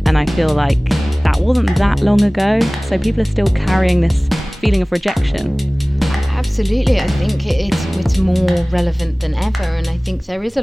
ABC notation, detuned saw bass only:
X:1
M:4/4
L:1/8
Q:"Swing 16ths" 1/4=141
K:C#phr
V:1 name="Detuned saw bass" clef=bass
F,,, B,,,3 D,,4 | C,,6 G,,,2- | G,,, C,,3 z4 | C,,6 G,,,2- |
G,,, C,,3 E,,4 | B,,,8 |]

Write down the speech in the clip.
And I feel like that wasn't that long ago, so people are still carrying this feeling of rejection. Absolutely, I think it's it's more relevant than ever, and I think there is a